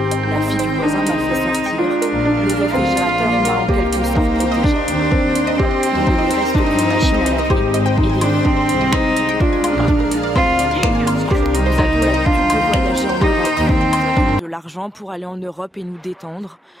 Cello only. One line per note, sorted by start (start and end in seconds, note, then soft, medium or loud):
0.00 0.84 C4 medium
0.83 1.79 D#4 medium
1.78 2.74 D4 loud
2.72 3.67 F4 loud
3.68 4.64 A#3 loud
4.63 5.59 D4 loud
5.58 6.55 C4 medium
6.54 7.50 D#4 loud
8.21 8.46 D4 medium
8.44 8.93 C4 medium
8.92 9.41 D#4 loud
9.40 10.12 D4 medium
10.36 10.80 F4 loud
11.30 11.56 D4 medium
11.54 12.26 D#4 loud
12.24 12.97 F4 loud
13.21 13.71 D#4 loud
13.69 14.39 C4 loud